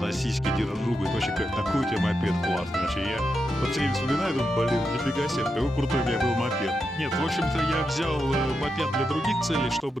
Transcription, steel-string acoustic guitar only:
0.00 0.12 F2 medium
0.00 0.13 F3 medium
0.00 0.13 A3 medium
0.00 0.14 C4 loud
0.00 0.14 F4 loud
0.15 0.73 C3 loud
0.44 0.61 E3 medium
0.44 0.61 G3 medium
0.44 0.61 D4 medium
0.44 0.59 E4 medium
0.61 0.75 D4 medium
0.61 0.74 E4 medium
0.75 1.33 C3 medium
1.05 1.34 E3 medium
1.05 1.35 G3 medium
1.05 1.35 D4 loud
1.05 1.35 E4 loud
1.36 1.94 G2 medium
1.66 1.82 E3 medium
1.66 1.82 G3 medium
1.66 1.83 D4 loud
1.66 1.81 E4 medium
1.82 1.97 D4 medium
1.82 1.96 E4 medium
1.96 2.54 F2 medium
2.26 2.56 F3 medium
2.26 2.56 G3 medium
2.26 2.56 C4 medium
2.26 2.57 F4 loud
2.57 2.86 A2 medium
2.88 3.17 A#2 medium
3.18 3.76 C3 medium
3.48 3.64 E3 medium
3.48 3.65 G3 medium
3.48 3.65 D4 loud
3.48 3.64 E4 loud
3.65 3.79 D4 medium
3.65 3.78 E4 medium
3.79 4.37 G2 medium
4.09 4.38 E3 medium
4.09 4.38 G3 medium
4.09 4.39 D4 medium
4.09 4.39 E4 medium
4.39 4.97 A#2 medium
4.69 4.85 D3 medium
4.69 4.86 A#3 medium
4.69 4.86 D4 medium
4.69 4.84 F4 loud
4.86 5.00 D4 soft
4.86 4.99 F4 medium
5.00 5.58 F2 medium
5.29 5.59 D3 medium
5.29 5.59 A#3 medium
5.29 5.60 D4 medium
5.29 5.60 F4 medium
5.60 6.18 C3 medium
5.90 6.19 E3 medium
5.90 6.20 G3 medium
5.90 6.20 D4 medium
5.90 6.20 E4 loud
6.21 6.50 A2 medium
6.51 6.80 G2 medium
6.81 7.39 F2 medium
7.11 7.40 F3 medium
7.11 7.41 G3 loud
7.11 7.41 C4 medium
7.11 7.41 F4 loud
7.42 7.71 A2 medium
7.72 8.01 A#2 medium
8.02 8.60 C3 medium
8.32 8.61 E3 medium
8.32 8.62 G3 loud
8.32 8.62 D4 medium
8.32 8.62 E4 loud
8.63 8.92 G2 medium
8.93 9.22 C3 medium
9.24 9.80 A#2 medium
9.53 9.80 D3 medium
9.53 9.80 A#3 medium
9.53 9.80 D4 medium
9.53 9.80 F4 loud

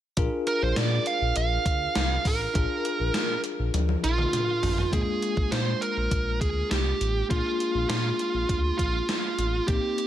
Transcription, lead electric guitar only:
0.47 0.63 A#4 medium
0.63 0.77 C5 medium
0.77 1.05 D5 medium
1.07 1.36 F5 medium
1.37 2.28 F5 loud
2.27 3.41 A#4 medium
4.04 4.96 F4 medium
4.93 5.54 G#4 medium
5.51 5.82 C5 medium
5.81 6.41 A#4 medium
6.41 6.70 G#4 medium
6.71 7.26 G4 medium
7.30 7.88 F4 medium
7.89 8.77 F4 medium
8.78 9.70 F4 medium
9.67 10.07 G4 medium

